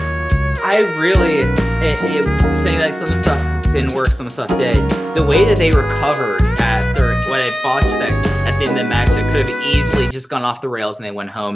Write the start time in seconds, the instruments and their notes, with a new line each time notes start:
Already playing: fingered electric bass D#2, upright piano F#3 C#4 D#4 F4 A#4, muted trumpet C#5
0.29 fingered electric bass C#2, kick, closed hi-hat
0.55 muted trumpet A#4, closed hi-hat
0.71 closed hi-hat
0.96 closed hi-hat
1.14 upright piano F#3 C#4 D#4, muted fingered electric bass stroke, kick, closed hi-hat
1.19 upright piano F4 A#4
1.39 fingered electric bass B1, muted trumpet B4, closed hi-hat
1.56 fingered electric bass A#1, muted trumpet A#4, snare, clap, closed hi-hat
1.82 closed hi-hat
1.97 upright piano F#3 C#4 D#4, closed hi-hat
2.02 upright piano F4 A#4
2.23 fingered electric bass D2, muted trumpet G#4, closed hi-hat
2.39 fingered electric bass D#2, upright piano F#3 C#4 D#4, kick, closed hi-hat
2.43 upright piano A#4 F5
2.80 muted trumpet F#4, closed hi-hat
3.06 fingered electric bass F2, closed hi-hat
3.10 snare
3.23 fingered electric bass D#2, snare, clap, closed hi-hat
3.63 fingered electric bass D#2, kick, closed hi-hat
3.89 closed hi-hat
3.94 snare
4.05 kick, closed hi-hat
4.30 closed hi-hat
4.49 upright piano F#3 C#4 D#4 F4 A#4, clean electric guitar G#4, muted fingered electric bass stroke, closed hi-hat
4.73 fingered electric bass C#2, clean electric guitar A#4, kick, closed hi-hat
4.89 snare, clap, closed hi-hat
5.15 fingered electric bass C#2, clean electric guitar C#5, closed hi-hat
5.31 fingered electric bass G#1, upright piano G#3 B3 D#4 F#4, closed hi-hat
5.35 upright piano B4
5.56 closed hi-hat
5.71 muted trumpet G#4, kick, closed hi-hat
5.97 closed hi-hat
6.13 closed hi-hat
6.39 fingered electric bass A#1, muted trumpet B4, kick, closed hi-hat
6.43 snare
6.56 fingered electric bass B1, snare, clap, closed hi-hat
6.80 closed hi-hat
6.94 muted trumpet F5, kick, closed hi-hat
6.99 fingered electric bass A#1, muted trumpet D#5
7.22 closed hi-hat
7.27 snare
7.38 closed hi-hat
7.64 closed hi-hat
7.82 upright piano G#3 B3 D#4 F#4 G4, muted fingered electric bass stroke, kick, closed hi-hat
7.91 upright piano G#4
8.07 fingered electric bass G#1, muted trumpet C#5, closed hi-hat
8.23 fingered electric bass F#1, snare, clap, closed hi-hat
8.49 closed hi-hat
8.65 upright piano G#3 B3 D#4 F#4 B4, muted trumpet B4, closed hi-hat
8.91 fingered electric bass G1, closed hi-hat
9.06 fingered electric bass G#1, upright piano G#3 B3 D#4 F#4 B4, kick, closed hi-hat
9.31 closed hi-hat
9.48 closed hi-hat
9.73 fingered electric bass A#1, kick, closed hi-hat
9.90 fingered electric bass B1, snare, clap, closed hi-hat